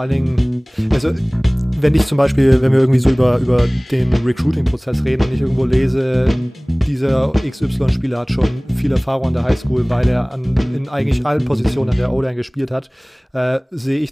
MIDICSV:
0, 0, Header, 1, 3, 480
1, 0, Start_track
1, 0, Tempo, 537153
1, 1290, Time_signature, 4, 2, 24, 8
1, 12526, End_track
2, 0, Start_track
2, 0, Title_t, "Fingered electric bass"
2, 0, Program_c, 0, 33
2, 98, Note_on_c, 0, 40, 90
2, 262, Note_off_c, 0, 40, 0
2, 341, Note_on_c, 0, 47, 114
2, 503, Note_off_c, 0, 47, 0
2, 700, Note_on_c, 0, 45, 102
2, 777, Note_off_c, 0, 45, 0
2, 941, Note_on_c, 0, 40, 92
2, 1018, Note_off_c, 0, 40, 0
2, 1061, Note_on_c, 0, 33, 97
2, 1145, Note_off_c, 0, 33, 0
2, 1183, Note_on_c, 0, 34, 94
2, 1259, Note_off_c, 0, 34, 0
2, 1292, Note_on_c, 0, 35, 105
2, 1545, Note_off_c, 0, 35, 0
2, 1662, Note_on_c, 0, 37, 97
2, 1738, Note_off_c, 0, 37, 0
2, 2013, Note_on_c, 0, 37, 87
2, 2177, Note_off_c, 0, 37, 0
2, 2252, Note_on_c, 0, 47, 99
2, 2338, Note_off_c, 0, 47, 0
2, 2378, Note_on_c, 0, 45, 86
2, 2455, Note_off_c, 0, 45, 0
2, 2618, Note_on_c, 0, 47, 85
2, 2694, Note_off_c, 0, 47, 0
2, 2854, Note_on_c, 0, 32, 96
2, 2932, Note_off_c, 0, 32, 0
2, 2969, Note_on_c, 0, 33, 94
2, 3056, Note_off_c, 0, 33, 0
2, 3094, Note_on_c, 0, 34, 90
2, 3172, Note_off_c, 0, 34, 0
2, 3209, Note_on_c, 0, 35, 96
2, 3373, Note_off_c, 0, 35, 0
2, 3572, Note_on_c, 0, 35, 100
2, 3650, Note_off_c, 0, 35, 0
2, 3923, Note_on_c, 0, 40, 88
2, 4177, Note_off_c, 0, 40, 0
2, 4402, Note_on_c, 0, 38, 94
2, 4569, Note_off_c, 0, 38, 0
2, 4769, Note_on_c, 0, 38, 97
2, 4847, Note_off_c, 0, 38, 0
2, 4877, Note_on_c, 0, 35, 106
2, 4967, Note_off_c, 0, 35, 0
2, 5010, Note_on_c, 0, 34, 91
2, 5088, Note_off_c, 0, 34, 0
2, 5126, Note_on_c, 0, 35, 107
2, 5290, Note_off_c, 0, 35, 0
2, 5488, Note_on_c, 0, 35, 98
2, 5566, Note_off_c, 0, 35, 0
2, 5603, Note_on_c, 0, 47, 93
2, 5769, Note_off_c, 0, 47, 0
2, 5973, Note_on_c, 0, 40, 83
2, 6049, Note_off_c, 0, 40, 0
2, 6322, Note_on_c, 0, 38, 89
2, 6488, Note_off_c, 0, 38, 0
2, 6807, Note_on_c, 0, 35, 92
2, 7137, Note_off_c, 0, 35, 0
2, 7412, Note_on_c, 0, 35, 104
2, 7489, Note_off_c, 0, 35, 0
2, 7769, Note_on_c, 0, 35, 97
2, 8020, Note_off_c, 0, 35, 0
2, 8249, Note_on_c, 0, 40, 85
2, 8413, Note_off_c, 0, 40, 0
2, 8616, Note_on_c, 0, 37, 81
2, 8692, Note_off_c, 0, 37, 0
2, 8726, Note_on_c, 0, 33, 97
2, 8854, Note_off_c, 0, 33, 0
2, 8854, Note_on_c, 0, 34, 85
2, 8931, Note_off_c, 0, 34, 0
2, 8967, Note_on_c, 0, 35, 108
2, 9132, Note_off_c, 0, 35, 0
2, 9342, Note_on_c, 0, 35, 100
2, 9416, Note_off_c, 0, 35, 0
2, 9442, Note_on_c, 0, 47, 99
2, 9609, Note_off_c, 0, 47, 0
2, 9821, Note_on_c, 0, 45, 79
2, 9896, Note_off_c, 0, 45, 0
2, 9934, Note_on_c, 0, 47, 109
2, 10019, Note_off_c, 0, 47, 0
2, 10167, Note_on_c, 0, 47, 101
2, 10255, Note_off_c, 0, 47, 0
2, 10295, Note_on_c, 0, 45, 86
2, 10372, Note_off_c, 0, 45, 0
2, 10410, Note_on_c, 0, 47, 83
2, 10497, Note_off_c, 0, 47, 0
2, 10544, Note_on_c, 0, 45, 85
2, 10619, Note_off_c, 0, 45, 0
2, 10649, Note_on_c, 0, 35, 103
2, 10872, Note_off_c, 0, 35, 0
2, 12526, End_track
3, 0, Start_track
3, 0, Title_t, "Drums"
3, 102, Note_on_c, 9, 42, 63
3, 192, Note_off_c, 9, 42, 0
3, 233, Note_on_c, 9, 42, 46
3, 322, Note_off_c, 9, 42, 0
3, 338, Note_on_c, 9, 36, 122
3, 348, Note_on_c, 9, 42, 82
3, 428, Note_off_c, 9, 36, 0
3, 437, Note_off_c, 9, 42, 0
3, 467, Note_on_c, 9, 42, 38
3, 556, Note_off_c, 9, 42, 0
3, 591, Note_on_c, 9, 42, 81
3, 680, Note_off_c, 9, 42, 0
3, 711, Note_on_c, 9, 42, 57
3, 800, Note_off_c, 9, 42, 0
3, 811, Note_on_c, 9, 36, 100
3, 822, Note_on_c, 9, 38, 100
3, 900, Note_off_c, 9, 36, 0
3, 911, Note_off_c, 9, 38, 0
3, 943, Note_on_c, 9, 42, 36
3, 1032, Note_off_c, 9, 42, 0
3, 1050, Note_on_c, 9, 46, 60
3, 1140, Note_off_c, 9, 46, 0
3, 1170, Note_on_c, 9, 42, 47
3, 1259, Note_off_c, 9, 42, 0
3, 1289, Note_on_c, 9, 42, 88
3, 1290, Note_on_c, 9, 36, 127
3, 1379, Note_off_c, 9, 42, 0
3, 1380, Note_off_c, 9, 36, 0
3, 1540, Note_on_c, 9, 42, 64
3, 1629, Note_off_c, 9, 42, 0
3, 1653, Note_on_c, 9, 42, 53
3, 1742, Note_off_c, 9, 42, 0
3, 1765, Note_on_c, 9, 36, 115
3, 1783, Note_on_c, 9, 38, 114
3, 1855, Note_off_c, 9, 36, 0
3, 1872, Note_off_c, 9, 38, 0
3, 2012, Note_on_c, 9, 42, 64
3, 2102, Note_off_c, 9, 42, 0
3, 2142, Note_on_c, 9, 42, 47
3, 2231, Note_off_c, 9, 42, 0
3, 2250, Note_on_c, 9, 36, 126
3, 2256, Note_on_c, 9, 42, 81
3, 2340, Note_off_c, 9, 36, 0
3, 2345, Note_off_c, 9, 42, 0
3, 2375, Note_on_c, 9, 42, 32
3, 2465, Note_off_c, 9, 42, 0
3, 2499, Note_on_c, 9, 42, 81
3, 2588, Note_off_c, 9, 42, 0
3, 2618, Note_on_c, 9, 42, 56
3, 2707, Note_off_c, 9, 42, 0
3, 2725, Note_on_c, 9, 36, 108
3, 2737, Note_on_c, 9, 38, 101
3, 2815, Note_off_c, 9, 36, 0
3, 2826, Note_off_c, 9, 38, 0
3, 2970, Note_on_c, 9, 46, 60
3, 3059, Note_off_c, 9, 46, 0
3, 3082, Note_on_c, 9, 42, 53
3, 3172, Note_off_c, 9, 42, 0
3, 3202, Note_on_c, 9, 49, 100
3, 3205, Note_on_c, 9, 36, 117
3, 3291, Note_off_c, 9, 49, 0
3, 3295, Note_off_c, 9, 36, 0
3, 3452, Note_on_c, 9, 42, 60
3, 3542, Note_off_c, 9, 42, 0
3, 3568, Note_on_c, 9, 42, 53
3, 3657, Note_off_c, 9, 42, 0
3, 3681, Note_on_c, 9, 36, 118
3, 3697, Note_on_c, 9, 38, 115
3, 3770, Note_off_c, 9, 36, 0
3, 3786, Note_off_c, 9, 38, 0
3, 3928, Note_on_c, 9, 42, 60
3, 4017, Note_off_c, 9, 42, 0
3, 4055, Note_on_c, 9, 42, 48
3, 4144, Note_off_c, 9, 42, 0
3, 4166, Note_on_c, 9, 36, 121
3, 4167, Note_on_c, 9, 42, 86
3, 4255, Note_off_c, 9, 36, 0
3, 4256, Note_off_c, 9, 42, 0
3, 4412, Note_on_c, 9, 42, 77
3, 4502, Note_off_c, 9, 42, 0
3, 4530, Note_on_c, 9, 42, 56
3, 4619, Note_off_c, 9, 42, 0
3, 4642, Note_on_c, 9, 36, 105
3, 4652, Note_on_c, 9, 38, 106
3, 4731, Note_off_c, 9, 36, 0
3, 4741, Note_off_c, 9, 38, 0
3, 4773, Note_on_c, 9, 42, 36
3, 4862, Note_off_c, 9, 42, 0
3, 4881, Note_on_c, 9, 46, 51
3, 4971, Note_off_c, 9, 46, 0
3, 4999, Note_on_c, 9, 42, 50
3, 5088, Note_off_c, 9, 42, 0
3, 5118, Note_on_c, 9, 42, 96
3, 5121, Note_on_c, 9, 36, 124
3, 5207, Note_off_c, 9, 42, 0
3, 5210, Note_off_c, 9, 36, 0
3, 5365, Note_on_c, 9, 42, 54
3, 5455, Note_off_c, 9, 42, 0
3, 5485, Note_on_c, 9, 42, 56
3, 5574, Note_off_c, 9, 42, 0
3, 5599, Note_on_c, 9, 36, 122
3, 5617, Note_on_c, 9, 38, 119
3, 5688, Note_off_c, 9, 36, 0
3, 5706, Note_off_c, 9, 38, 0
3, 5734, Note_on_c, 9, 42, 37
3, 5824, Note_off_c, 9, 42, 0
3, 5850, Note_on_c, 9, 42, 63
3, 5939, Note_off_c, 9, 42, 0
3, 5981, Note_on_c, 9, 42, 47
3, 6070, Note_off_c, 9, 42, 0
3, 6085, Note_on_c, 9, 36, 122
3, 6090, Note_on_c, 9, 42, 81
3, 6174, Note_off_c, 9, 36, 0
3, 6180, Note_off_c, 9, 42, 0
3, 6333, Note_on_c, 9, 42, 75
3, 6423, Note_off_c, 9, 42, 0
3, 6457, Note_on_c, 9, 42, 53
3, 6546, Note_off_c, 9, 42, 0
3, 6562, Note_on_c, 9, 36, 110
3, 6575, Note_on_c, 9, 38, 123
3, 6651, Note_off_c, 9, 36, 0
3, 6664, Note_off_c, 9, 38, 0
3, 6807, Note_on_c, 9, 46, 62
3, 6897, Note_off_c, 9, 46, 0
3, 6925, Note_on_c, 9, 42, 48
3, 7014, Note_off_c, 9, 42, 0
3, 7044, Note_on_c, 9, 36, 122
3, 7045, Note_on_c, 9, 42, 86
3, 7134, Note_off_c, 9, 36, 0
3, 7134, Note_off_c, 9, 42, 0
3, 7183, Note_on_c, 9, 42, 36
3, 7272, Note_off_c, 9, 42, 0
3, 7289, Note_on_c, 9, 42, 59
3, 7378, Note_off_c, 9, 42, 0
3, 7408, Note_on_c, 9, 42, 55
3, 7497, Note_off_c, 9, 42, 0
3, 7518, Note_on_c, 9, 36, 115
3, 7535, Note_on_c, 9, 38, 108
3, 7607, Note_off_c, 9, 36, 0
3, 7624, Note_off_c, 9, 38, 0
3, 7651, Note_on_c, 9, 42, 33
3, 7740, Note_off_c, 9, 42, 0
3, 7767, Note_on_c, 9, 42, 61
3, 7856, Note_off_c, 9, 42, 0
3, 7896, Note_on_c, 9, 42, 41
3, 7985, Note_off_c, 9, 42, 0
3, 8006, Note_on_c, 9, 36, 113
3, 8009, Note_on_c, 9, 42, 85
3, 8095, Note_off_c, 9, 36, 0
3, 8098, Note_off_c, 9, 42, 0
3, 8131, Note_on_c, 9, 42, 38
3, 8221, Note_off_c, 9, 42, 0
3, 8255, Note_on_c, 9, 42, 77
3, 8345, Note_off_c, 9, 42, 0
3, 8373, Note_on_c, 9, 42, 52
3, 8381, Note_on_c, 9, 38, 39
3, 8462, Note_off_c, 9, 42, 0
3, 8470, Note_off_c, 9, 38, 0
3, 8482, Note_on_c, 9, 36, 116
3, 8492, Note_on_c, 9, 38, 115
3, 8571, Note_off_c, 9, 36, 0
3, 8581, Note_off_c, 9, 38, 0
3, 8725, Note_on_c, 9, 46, 59
3, 8814, Note_off_c, 9, 46, 0
3, 8841, Note_on_c, 9, 42, 53
3, 8930, Note_off_c, 9, 42, 0
3, 8964, Note_on_c, 9, 36, 127
3, 8965, Note_on_c, 9, 42, 83
3, 9054, Note_off_c, 9, 36, 0
3, 9054, Note_off_c, 9, 42, 0
3, 9213, Note_on_c, 9, 42, 56
3, 9303, Note_off_c, 9, 42, 0
3, 9328, Note_on_c, 9, 42, 50
3, 9418, Note_off_c, 9, 42, 0
3, 9441, Note_on_c, 9, 36, 123
3, 9463, Note_on_c, 9, 38, 118
3, 9531, Note_off_c, 9, 36, 0
3, 9552, Note_off_c, 9, 38, 0
3, 9692, Note_on_c, 9, 42, 58
3, 9782, Note_off_c, 9, 42, 0
3, 9823, Note_on_c, 9, 42, 48
3, 9912, Note_off_c, 9, 42, 0
3, 9930, Note_on_c, 9, 36, 110
3, 9937, Note_on_c, 9, 42, 79
3, 10020, Note_off_c, 9, 36, 0
3, 10026, Note_off_c, 9, 42, 0
3, 10184, Note_on_c, 9, 42, 74
3, 10273, Note_off_c, 9, 42, 0
3, 10304, Note_on_c, 9, 42, 52
3, 10394, Note_off_c, 9, 42, 0
3, 10406, Note_on_c, 9, 36, 106
3, 10418, Note_on_c, 9, 38, 113
3, 10495, Note_off_c, 9, 36, 0
3, 10507, Note_off_c, 9, 38, 0
3, 10538, Note_on_c, 9, 42, 33
3, 10628, Note_off_c, 9, 42, 0
3, 10648, Note_on_c, 9, 36, 95
3, 10648, Note_on_c, 9, 49, 84
3, 10737, Note_off_c, 9, 36, 0
3, 10738, Note_off_c, 9, 49, 0
3, 12526, End_track
0, 0, End_of_file